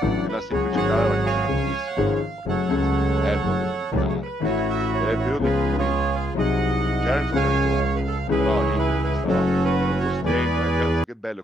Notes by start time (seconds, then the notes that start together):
Already playing: F#5
0.01 A1 A2 F#3 A3 D4 A4 D5
0.29 B4
0.51 C#2 C#3 F#3 G#3 C#4 F#4 G#4 C#5
0.72 G#1 G#2 F#3 G#3 C#4
0.77 G#4 C#5 F#5
1.26 C#5 F5 G#5
1.47 C#2 C#3 F3 G#3 C#4 G#4
1.87 F#5
1.97 G#1 G#2 F3 G#3 C#4 G#4
2.15 F5
2.46 F#1 F#2 F#3 A3 C#4 G#4 A4 C#5 F#5
2.68 C#2 C#3 F#3 A3 C#4 A4
3.43 F#1 F#2 F#3 A3 C#4 G#4
3.92 C#2 C#3 F#3 A3 C#4 G#4
3.97 D5
4.09 C#5
4.22 B4
4.40 A1 A2 E3 A3 C#4 E4
4.44 F#4 C#5
4.70 E5
4.94 C#5
5.19 C#5
5.38 C#2 C#3 F3 B3 C#4
5.42 F4 G#4 B4
5.78 F4 G#4 C#5
6.16 F5
6.34 C2 C3 F#3 C4 D#4 G#4
6.38 D#5 F#5
7.31 C#2 C#3 F3 G#3 C#4 G#4
7.36 C#5 F5 G#5
7.85 C#5
7.96 B4
8.07 A4
8.27 C#2 C#3 E3 G#3 C#4 G#4
8.31 E4 G#4 B4
8.56 C#5
8.79 B4
9.04 B4
9.24 F#1 F#2 F#3 A3 C#4
9.28 C#4 F#4 A4
9.65 F#4 B4
10.00 C#5
10.22 E2 E3 G#3 B3 G#4 D5
10.26 G#4 B4